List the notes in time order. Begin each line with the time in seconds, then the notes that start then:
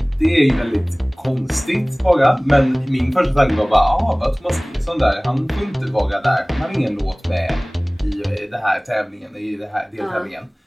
0.00 F1
0.12 closed hi-hat
0.25 F2, closed hi-hat
0.37 closed hi-hat
0.49 F1, snare, closed hi-hat
0.62 closed hi-hat
0.74 F2, closed hi-hat
0.87 closed hi-hat
1.00 C2, closed hi-hat
1.12 closed hi-hat
1.25 C3, closed hi-hat
1.37 closed hi-hat
1.50 C2, snare, closed hi-hat
1.62 closed hi-hat
1.75 C3, closed hi-hat
1.87 closed hi-hat
1.99 C2, closed hi-hat
2.12 closed hi-hat
2.24 C3, closed hi-hat
2.37 closed hi-hat
2.49 C2, snare, closed hi-hat
2.62 closed hi-hat
2.74 C3, closed hi-hat
2.87 closed hi-hat
2.99 E2, closed hi-hat
3.12 closed hi-hat
3.24 E1, closed hi-hat
3.37 closed hi-hat
3.49 E2, snare, closed hi-hat
3.62 closed hi-hat
3.74 E1, closed hi-hat
3.87 closed hi-hat
3.99 E2, closed hi-hat
4.12 closed hi-hat
4.24 E1, closed hi-hat
4.37 closed hi-hat
4.49 E2, snare, closed hi-hat
4.62 closed hi-hat
4.74 E1, closed hi-hat
4.87 closed hi-hat
4.99 C2, closed hi-hat
5.12 closed hi-hat
5.25 C3, closed hi-hat
5.37 closed hi-hat
5.49 C2, snare, closed hi-hat
5.62 closed hi-hat
5.74 C3, closed hi-hat
5.87 closed hi-hat
5.99 C2, closed hi-hat
6.12 closed hi-hat
6.24 C3, closed hi-hat
6.37 closed hi-hat
6.49 C2, snare, closed hi-hat
6.62 closed hi-hat
6.74 C3, closed hi-hat
6.87 closed hi-hat
6.99 F1, closed hi-hat
7.12 closed hi-hat
7.24 F2, closed hi-hat
7.37 closed hi-hat
7.49 F1, snare, closed hi-hat
7.62 closed hi-hat
7.74 F2, closed hi-hat
7.87 closed hi-hat
7.99 G1, closed hi-hat
8.12 closed hi-hat
8.24 G2, closed hi-hat
8.37 closed hi-hat